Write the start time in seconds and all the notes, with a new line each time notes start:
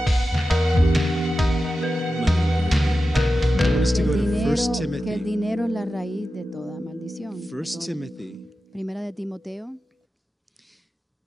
Already playing: B3 B4 F#5
0.06 kick, open hi-hat, tabla na
0.32 snare, tabla ge
0.50 E2 A#4, ride, tabla na
0.74 E3 B3, kick, tabla na, tabla ge
0.80 D4 G4
0.95 snare, ride, tabla na
1.39 kick, ride, tabla na
1.65 tabla na
1.82 B4, tabla na
2.27 E2, ride, tabla na
2.52 tabla na
2.71 D2, snare, ride, tabla na
3.15 B1 A#4, snare, ride, tabla na
3.42 B1, ride, tabla na
3.55 F#3
3.59 B1 B3 D#4 B4, kick, snare, clap
3.67 A4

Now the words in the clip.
Money, very good. I want us to go to dinero, 1 que el Timothy. dinero es la raíz de toda maldición. 1 Timothy Primera de Timoteo,